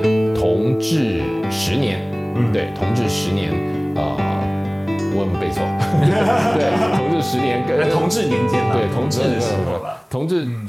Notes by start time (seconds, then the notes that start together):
0.03 A2 A4
0.26 A3
0.97 C4
1.19 E3
1.43 G2 G4
1.66 D3
1.90 D4
2.13 F#4
2.35 D4
2.59 G4
2.81 G2 G4
3.05 D3
3.28 D4
3.51 F#4
3.74 D4
3.96 G4
4.18 G2 G4
4.41 D3
4.65 D4
4.87 E4
4.98 F#4
5.11 D4
5.34 G4
5.56 G2 G4
5.79 D3
6.04 D4
6.26 F#4
6.48 B3
6.60 D4
6.71 F#4 G4
6.93 G2 G4
7.19 B3
7.39 D3 G4
7.64 B3
7.84 A4
8.31 G2 B4
8.53 G4
8.78 D3
9.01 B3
9.24 D4
9.46 F#4